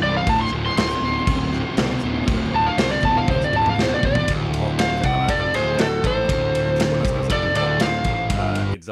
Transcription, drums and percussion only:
0, 0, Header, 1, 2, 480
1, 0, Start_track
1, 0, Tempo, 501672
1, 255, Time_signature, 4, 2, 24, 8
1, 8366, End_track
2, 0, Start_track
2, 0, Title_t, "Drums"
2, 256, Note_on_c, 9, 49, 60
2, 257, Note_on_c, 9, 36, 116
2, 352, Note_off_c, 9, 49, 0
2, 353, Note_off_c, 9, 36, 0
2, 739, Note_on_c, 9, 49, 69
2, 749, Note_on_c, 9, 38, 122
2, 834, Note_off_c, 9, 49, 0
2, 845, Note_off_c, 9, 38, 0
2, 1217, Note_on_c, 9, 36, 118
2, 1217, Note_on_c, 9, 49, 65
2, 1313, Note_off_c, 9, 36, 0
2, 1313, Note_off_c, 9, 49, 0
2, 1693, Note_on_c, 9, 49, 58
2, 1704, Note_on_c, 9, 38, 118
2, 1789, Note_off_c, 9, 49, 0
2, 1799, Note_off_c, 9, 38, 0
2, 2177, Note_on_c, 9, 49, 60
2, 2179, Note_on_c, 9, 36, 117
2, 2273, Note_off_c, 9, 49, 0
2, 2275, Note_off_c, 9, 36, 0
2, 2661, Note_on_c, 9, 49, 66
2, 2671, Note_on_c, 9, 38, 124
2, 2756, Note_off_c, 9, 49, 0
2, 2767, Note_off_c, 9, 38, 0
2, 2899, Note_on_c, 9, 36, 88
2, 2995, Note_off_c, 9, 36, 0
2, 3139, Note_on_c, 9, 36, 117
2, 3140, Note_on_c, 9, 48, 69
2, 3235, Note_off_c, 9, 36, 0
2, 3235, Note_off_c, 9, 48, 0
2, 3380, Note_on_c, 9, 47, 75
2, 3476, Note_off_c, 9, 47, 0
2, 3502, Note_on_c, 9, 47, 73
2, 3597, Note_off_c, 9, 47, 0
2, 3628, Note_on_c, 9, 38, 90
2, 3724, Note_off_c, 9, 38, 0
2, 3856, Note_on_c, 9, 36, 99
2, 3952, Note_off_c, 9, 36, 0
2, 3972, Note_on_c, 9, 43, 99
2, 4068, Note_off_c, 9, 43, 0
2, 4094, Note_on_c, 9, 51, 92
2, 4096, Note_on_c, 9, 36, 98
2, 4190, Note_off_c, 9, 51, 0
2, 4192, Note_off_c, 9, 36, 0
2, 4340, Note_on_c, 9, 51, 61
2, 4435, Note_off_c, 9, 51, 0
2, 4580, Note_on_c, 9, 51, 100
2, 4591, Note_on_c, 9, 38, 114
2, 4676, Note_off_c, 9, 51, 0
2, 4686, Note_off_c, 9, 38, 0
2, 4817, Note_on_c, 9, 51, 63
2, 4818, Note_on_c, 9, 36, 98
2, 4912, Note_off_c, 9, 51, 0
2, 4913, Note_off_c, 9, 36, 0
2, 5056, Note_on_c, 9, 51, 91
2, 5057, Note_on_c, 9, 36, 107
2, 5152, Note_off_c, 9, 51, 0
2, 5153, Note_off_c, 9, 36, 0
2, 5301, Note_on_c, 9, 51, 63
2, 5311, Note_on_c, 9, 38, 30
2, 5396, Note_off_c, 9, 51, 0
2, 5407, Note_off_c, 9, 38, 0
2, 5536, Note_on_c, 9, 51, 81
2, 5546, Note_on_c, 9, 38, 106
2, 5631, Note_off_c, 9, 51, 0
2, 5642, Note_off_c, 9, 38, 0
2, 5779, Note_on_c, 9, 36, 100
2, 5783, Note_on_c, 9, 51, 67
2, 5875, Note_off_c, 9, 36, 0
2, 5878, Note_off_c, 9, 51, 0
2, 6019, Note_on_c, 9, 36, 98
2, 6022, Note_on_c, 9, 51, 86
2, 6115, Note_off_c, 9, 36, 0
2, 6117, Note_off_c, 9, 51, 0
2, 6266, Note_on_c, 9, 51, 63
2, 6362, Note_off_c, 9, 51, 0
2, 6503, Note_on_c, 9, 51, 94
2, 6514, Note_on_c, 9, 38, 122
2, 6599, Note_off_c, 9, 51, 0
2, 6609, Note_off_c, 9, 38, 0
2, 6742, Note_on_c, 9, 36, 102
2, 6745, Note_on_c, 9, 51, 64
2, 6838, Note_off_c, 9, 36, 0
2, 6841, Note_off_c, 9, 51, 0
2, 6982, Note_on_c, 9, 36, 106
2, 6983, Note_on_c, 9, 51, 100
2, 7078, Note_off_c, 9, 36, 0
2, 7079, Note_off_c, 9, 51, 0
2, 7226, Note_on_c, 9, 51, 71
2, 7321, Note_off_c, 9, 51, 0
2, 7460, Note_on_c, 9, 51, 95
2, 7471, Note_on_c, 9, 38, 103
2, 7556, Note_off_c, 9, 51, 0
2, 7567, Note_off_c, 9, 38, 0
2, 7696, Note_on_c, 9, 51, 69
2, 7701, Note_on_c, 9, 36, 99
2, 7792, Note_off_c, 9, 51, 0
2, 7796, Note_off_c, 9, 36, 0
2, 7940, Note_on_c, 9, 51, 95
2, 7941, Note_on_c, 9, 36, 103
2, 8036, Note_off_c, 9, 36, 0
2, 8036, Note_off_c, 9, 51, 0
2, 8183, Note_on_c, 9, 51, 70
2, 8279, Note_off_c, 9, 51, 0
2, 8366, End_track
0, 0, End_of_file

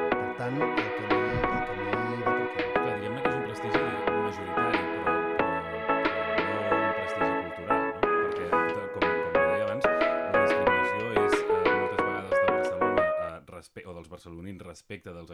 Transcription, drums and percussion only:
0, 0, Header, 1, 2, 480
1, 0, Start_track
1, 0, Key_signature, 4, "major"
1, 0, Tempo, 659341
1, 86, Time_signature, 4, 2, 24, 8
1, 9675, End_track
2, 0, Start_track
2, 0, Title_t, "Drums"
2, 86, Note_on_c, 9, 36, 106
2, 158, Note_off_c, 9, 36, 0
2, 563, Note_on_c, 9, 38, 113
2, 570, Note_on_c, 9, 37, 94
2, 636, Note_off_c, 9, 38, 0
2, 643, Note_off_c, 9, 37, 0
2, 804, Note_on_c, 9, 38, 117
2, 811, Note_on_c, 9, 37, 94
2, 877, Note_off_c, 9, 38, 0
2, 884, Note_off_c, 9, 37, 0
2, 1045, Note_on_c, 9, 36, 96
2, 1118, Note_off_c, 9, 36, 0
2, 1405, Note_on_c, 9, 36, 88
2, 1478, Note_off_c, 9, 36, 0
2, 1885, Note_on_c, 9, 38, 67
2, 1958, Note_off_c, 9, 38, 0
2, 2006, Note_on_c, 9, 36, 100
2, 2079, Note_off_c, 9, 36, 0
2, 2367, Note_on_c, 9, 36, 96
2, 2440, Note_off_c, 9, 36, 0
2, 2724, Note_on_c, 9, 38, 114
2, 2731, Note_on_c, 9, 37, 96
2, 2797, Note_off_c, 9, 38, 0
2, 2804, Note_off_c, 9, 37, 0
2, 2966, Note_on_c, 9, 36, 100
2, 3038, Note_off_c, 9, 36, 0
2, 3447, Note_on_c, 9, 38, 106
2, 3454, Note_on_c, 9, 37, 86
2, 3520, Note_off_c, 9, 38, 0
2, 3527, Note_off_c, 9, 37, 0
2, 3926, Note_on_c, 9, 36, 103
2, 3999, Note_off_c, 9, 36, 0
2, 4404, Note_on_c, 9, 38, 114
2, 4411, Note_on_c, 9, 37, 93
2, 4477, Note_off_c, 9, 38, 0
2, 4484, Note_off_c, 9, 37, 0
2, 4644, Note_on_c, 9, 38, 114
2, 4645, Note_on_c, 9, 36, 92
2, 4651, Note_on_c, 9, 37, 94
2, 4716, Note_off_c, 9, 38, 0
2, 4718, Note_off_c, 9, 36, 0
2, 4723, Note_off_c, 9, 37, 0
2, 5846, Note_on_c, 9, 36, 113
2, 5846, Note_on_c, 9, 42, 81
2, 5919, Note_off_c, 9, 36, 0
2, 5919, Note_off_c, 9, 42, 0
2, 6086, Note_on_c, 9, 42, 60
2, 6159, Note_off_c, 9, 42, 0
2, 6327, Note_on_c, 9, 42, 72
2, 6400, Note_off_c, 9, 42, 0
2, 6564, Note_on_c, 9, 38, 124
2, 6568, Note_on_c, 9, 42, 51
2, 6571, Note_on_c, 9, 37, 96
2, 6637, Note_off_c, 9, 38, 0
2, 6641, Note_off_c, 9, 42, 0
2, 6644, Note_off_c, 9, 37, 0
2, 6806, Note_on_c, 9, 36, 100
2, 6807, Note_on_c, 9, 42, 70
2, 6879, Note_off_c, 9, 36, 0
2, 6880, Note_off_c, 9, 42, 0
2, 7045, Note_on_c, 9, 42, 55
2, 7118, Note_off_c, 9, 42, 0
2, 7165, Note_on_c, 9, 36, 90
2, 7166, Note_on_c, 9, 37, 102
2, 7238, Note_off_c, 9, 36, 0
2, 7239, Note_off_c, 9, 37, 0
2, 7287, Note_on_c, 9, 38, 108
2, 7287, Note_on_c, 9, 42, 69
2, 7294, Note_on_c, 9, 37, 91
2, 7359, Note_off_c, 9, 38, 0
2, 7360, Note_off_c, 9, 42, 0
2, 7366, Note_off_c, 9, 37, 0
2, 7528, Note_on_c, 9, 42, 57
2, 7600, Note_off_c, 9, 42, 0
2, 7645, Note_on_c, 9, 38, 69
2, 7718, Note_off_c, 9, 38, 0
2, 7766, Note_on_c, 9, 36, 113
2, 7766, Note_on_c, 9, 42, 80
2, 7839, Note_off_c, 9, 36, 0
2, 7839, Note_off_c, 9, 42, 0
2, 8007, Note_on_c, 9, 42, 62
2, 8080, Note_off_c, 9, 42, 0
2, 8127, Note_on_c, 9, 36, 106
2, 8200, Note_off_c, 9, 36, 0
2, 8244, Note_on_c, 9, 38, 120
2, 8247, Note_on_c, 9, 42, 78
2, 8251, Note_on_c, 9, 37, 91
2, 8317, Note_off_c, 9, 38, 0
2, 8320, Note_off_c, 9, 42, 0
2, 8324, Note_off_c, 9, 37, 0
2, 8484, Note_on_c, 9, 38, 124
2, 8488, Note_on_c, 9, 42, 51
2, 8491, Note_on_c, 9, 37, 102
2, 8557, Note_off_c, 9, 38, 0
2, 8561, Note_off_c, 9, 42, 0
2, 8564, Note_off_c, 9, 37, 0
2, 8726, Note_on_c, 9, 36, 101
2, 8728, Note_on_c, 9, 42, 69
2, 8799, Note_off_c, 9, 36, 0
2, 8800, Note_off_c, 9, 42, 0
2, 8965, Note_on_c, 9, 42, 59
2, 9038, Note_off_c, 9, 42, 0
2, 9085, Note_on_c, 9, 36, 92
2, 9086, Note_on_c, 9, 37, 96
2, 9158, Note_off_c, 9, 36, 0
2, 9159, Note_off_c, 9, 37, 0
2, 9208, Note_on_c, 9, 42, 73
2, 9281, Note_off_c, 9, 42, 0
2, 9446, Note_on_c, 9, 36, 91
2, 9447, Note_on_c, 9, 42, 57
2, 9519, Note_off_c, 9, 36, 0
2, 9520, Note_off_c, 9, 42, 0
2, 9675, End_track
0, 0, End_of_file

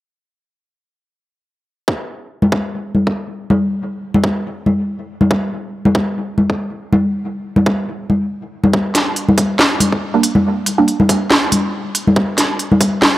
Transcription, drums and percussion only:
0, 0, Header, 1, 2, 480
1, 0, Start_track
1, 0, Key_signature, -2, "minor"
1, 0, Tempo, 428571
1, 2106, Time_signature, 4, 2, 24, 8
1, 14753, End_track
2, 0, Start_track
2, 0, Title_t, "Drums"
2, 2104, Note_on_c, 9, 36, 101
2, 2216, Note_off_c, 9, 36, 0
2, 2712, Note_on_c, 9, 63, 77
2, 2824, Note_off_c, 9, 63, 0
2, 2824, Note_on_c, 9, 36, 90
2, 2936, Note_off_c, 9, 36, 0
2, 3300, Note_on_c, 9, 63, 54
2, 3412, Note_off_c, 9, 63, 0
2, 3438, Note_on_c, 9, 36, 50
2, 3550, Note_off_c, 9, 36, 0
2, 3922, Note_on_c, 9, 63, 88
2, 4034, Note_off_c, 9, 63, 0
2, 4642, Note_on_c, 9, 63, 88
2, 4744, Note_on_c, 9, 36, 98
2, 4754, Note_off_c, 9, 63, 0
2, 4856, Note_off_c, 9, 36, 0
2, 5222, Note_on_c, 9, 63, 67
2, 5334, Note_off_c, 9, 63, 0
2, 5833, Note_on_c, 9, 63, 84
2, 5944, Note_on_c, 9, 36, 109
2, 5945, Note_off_c, 9, 63, 0
2, 6056, Note_off_c, 9, 36, 0
2, 6556, Note_on_c, 9, 63, 89
2, 6663, Note_on_c, 9, 36, 105
2, 6668, Note_off_c, 9, 63, 0
2, 6775, Note_off_c, 9, 36, 0
2, 7142, Note_on_c, 9, 63, 60
2, 7254, Note_off_c, 9, 63, 0
2, 7276, Note_on_c, 9, 36, 53
2, 7388, Note_off_c, 9, 36, 0
2, 7757, Note_on_c, 9, 63, 95
2, 7869, Note_off_c, 9, 63, 0
2, 8470, Note_on_c, 9, 63, 86
2, 8582, Note_off_c, 9, 63, 0
2, 8583, Note_on_c, 9, 36, 98
2, 8695, Note_off_c, 9, 36, 0
2, 9069, Note_on_c, 9, 63, 62
2, 9181, Note_off_c, 9, 63, 0
2, 9672, Note_on_c, 9, 63, 88
2, 9783, Note_on_c, 9, 36, 104
2, 9784, Note_off_c, 9, 63, 0
2, 9895, Note_off_c, 9, 36, 0
2, 10023, Note_on_c, 9, 38, 55
2, 10023, Note_on_c, 9, 42, 65
2, 10135, Note_off_c, 9, 38, 0
2, 10135, Note_off_c, 9, 42, 0
2, 10262, Note_on_c, 9, 42, 33
2, 10374, Note_off_c, 9, 42, 0
2, 10400, Note_on_c, 9, 63, 84
2, 10502, Note_on_c, 9, 42, 68
2, 10503, Note_on_c, 9, 36, 98
2, 10512, Note_off_c, 9, 63, 0
2, 10614, Note_off_c, 9, 42, 0
2, 10615, Note_off_c, 9, 36, 0
2, 10742, Note_on_c, 9, 38, 111
2, 10854, Note_off_c, 9, 38, 0
2, 10979, Note_on_c, 9, 63, 58
2, 10981, Note_on_c, 9, 42, 71
2, 11091, Note_off_c, 9, 63, 0
2, 11093, Note_off_c, 9, 42, 0
2, 11116, Note_on_c, 9, 36, 53
2, 11228, Note_off_c, 9, 36, 0
2, 11461, Note_on_c, 9, 42, 68
2, 11573, Note_off_c, 9, 42, 0
2, 11593, Note_on_c, 9, 63, 87
2, 11705, Note_off_c, 9, 63, 0
2, 11943, Note_on_c, 9, 42, 71
2, 12055, Note_off_c, 9, 42, 0
2, 12184, Note_on_c, 9, 42, 32
2, 12296, Note_off_c, 9, 42, 0
2, 12318, Note_on_c, 9, 63, 86
2, 12423, Note_on_c, 9, 36, 93
2, 12423, Note_on_c, 9, 42, 68
2, 12430, Note_off_c, 9, 63, 0
2, 12535, Note_off_c, 9, 36, 0
2, 12535, Note_off_c, 9, 42, 0
2, 12662, Note_on_c, 9, 38, 103
2, 12774, Note_off_c, 9, 38, 0
2, 12902, Note_on_c, 9, 42, 68
2, 12903, Note_on_c, 9, 63, 53
2, 13014, Note_off_c, 9, 42, 0
2, 13015, Note_off_c, 9, 63, 0
2, 13382, Note_on_c, 9, 42, 71
2, 13494, Note_off_c, 9, 42, 0
2, 13523, Note_on_c, 9, 63, 81
2, 13622, Note_on_c, 9, 36, 105
2, 13635, Note_off_c, 9, 63, 0
2, 13734, Note_off_c, 9, 36, 0
2, 13863, Note_on_c, 9, 38, 53
2, 13863, Note_on_c, 9, 42, 70
2, 13975, Note_off_c, 9, 38, 0
2, 13975, Note_off_c, 9, 42, 0
2, 14105, Note_on_c, 9, 42, 33
2, 14217, Note_off_c, 9, 42, 0
2, 14242, Note_on_c, 9, 63, 85
2, 14342, Note_on_c, 9, 42, 70
2, 14343, Note_on_c, 9, 36, 95
2, 14354, Note_off_c, 9, 63, 0
2, 14454, Note_off_c, 9, 42, 0
2, 14455, Note_off_c, 9, 36, 0
2, 14582, Note_on_c, 9, 38, 101
2, 14694, Note_off_c, 9, 38, 0
2, 14753, End_track
0, 0, End_of_file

